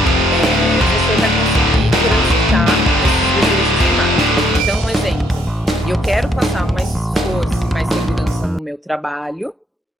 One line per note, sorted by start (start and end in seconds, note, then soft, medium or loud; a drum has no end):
0.05 0.41 F1 medium
0.05 0.43 F2 medium
0.05 0.43 C3 loud
0.05 0.43 F3 loud
0.05 kick loud
0.05 china medium
0.42 0.78 D1 medium
0.42 0.80 D2 medium
0.42 0.81 A2 loud
0.42 0.81 D3 loud
0.42 snare loud
0.42 china medium
0.80 1.15 F1 medium
0.80 1.17 F2 medium
0.80 1.17 C3 loud
0.80 1.18 F3 medium
0.80 kick loud
0.80 china medium
1.17 1.52 D1 loud
1.17 1.54 D2 medium
1.17 1.54 A2 loud
1.17 1.54 D3 loud
1.17 snare loud
1.17 china medium
1.55 1.73 D1 medium
1.55 1.72 D2 medium
1.55 1.72 A2 loud
1.55 1.74 D3 loud
1.55 kick loud
1.55 china medium
1.73 1.91 D1 medium
1.73 1.89 D2 medium
1.73 1.89 A2 medium
1.73 kick loud
1.91 2.09 D#1 loud
1.91 2.11 D#2 loud
1.91 2.11 A#2 loud
1.91 2.11 D#3 loud
1.91 snare loud
1.91 china medium
2.11 2.29 F1 loud
2.11 2.29 F2 loud
2.11 2.30 C3 loud
2.11 2.30 F3 loud
2.11 kick medium
2.30 2.47 A1 loud
2.30 2.48 A2 medium
2.30 2.48 E3 loud
2.30 2.48 A3 loud
2.30 kick loud
2.30 china medium
2.49 2.66 D1 medium
2.49 2.64 D2 medium
2.49 2.64 A2 medium
2.49 kick loud
2.67 2.84 D1 loud
2.67 2.85 D2 medium
2.67 2.86 A2 loud
2.67 2.86 D3 loud
2.67 snare loud
2.67 china medium
2.86 3.03 G1 loud
2.86 3.05 G2 loud
2.86 3.05 D3 loud
2.86 3.05 G3 medium
2.86 kick loud
3.05 3.39 F1 loud
3.05 3.42 F2 loud
3.05 3.42 C3 medium
3.05 3.42 F3 loud
3.05 kick loud
3.05 china medium
3.42 3.77 D1 loud
3.42 3.79 D2 medium
3.42 3.79 A2 loud
3.42 3.79 D3 loud
3.42 snare loud
3.42 china medium
3.80 4.14 F1 medium
3.80 4.17 F2 medium
3.80 4.17 C3 loud
3.80 4.17 F3 loud
3.80 kick loud
3.80 china medium
4.16 4.54 D1 medium
4.16 4.54 D2 loud
4.16 4.54 A2 loud
4.16 4.54 D3 medium
4.16 snare medium
4.37 snare medium
4.55 4.71 D1 medium
4.55 kick loud
4.55 crash loud
4.65 kick medium
4.73 4.89 D1 medium
4.73 kick medium
4.83 kick medium
4.92 5.08 D1 medium
4.92 snare loud
4.92 open hi-hat medium
5.10 5.26 D1 medium
5.10 kick medium
5.20 kick medium
5.30 5.45 D1 medium
5.30 kick loud
5.30 open hi-hat medium
5.47 5.63 A1 medium
5.65 5.81 D1 medium
5.65 snare medium
5.65 open hi-hat medium
5.84 6.00 A1 medium
5.95 kick medium
6.04 6.20 D1 medium
6.04 kick medium
6.04 open hi-hat medium
6.13 kick medium
6.22 6.38 D1 medium
6.22 kick medium
6.32 kick medium
6.40 6.56 D1 medium
6.40 snare loud
6.40 open hi-hat medium
6.59 6.75 D1 medium
6.59 kick medium
6.69 kick medium
6.78 6.94 D1 medium
6.78 kick loud
6.78 open hi-hat medium
6.95 7.12 A1 medium
7.14 7.31 D1 medium
7.14 snare loud
7.14 open hi-hat medium
7.33 7.50 A1 medium
7.43 kick medium
7.52 7.68 A#1 loud
7.52 kick loud
7.52 open hi-hat medium
7.62 kick medium
7.71 7.87 A#1 medium
7.71 kick loud
7.80 kick medium
7.88 8.05 A#1 medium
7.88 snare loud
7.88 open hi-hat medium
8.07 8.24 A#1 medium
8.07 kick medium
8.18 kick medium
8.26 8.43 A#1 medium
8.26 kick loud
8.26 open hi-hat medium
8.44 8.59 F2 medium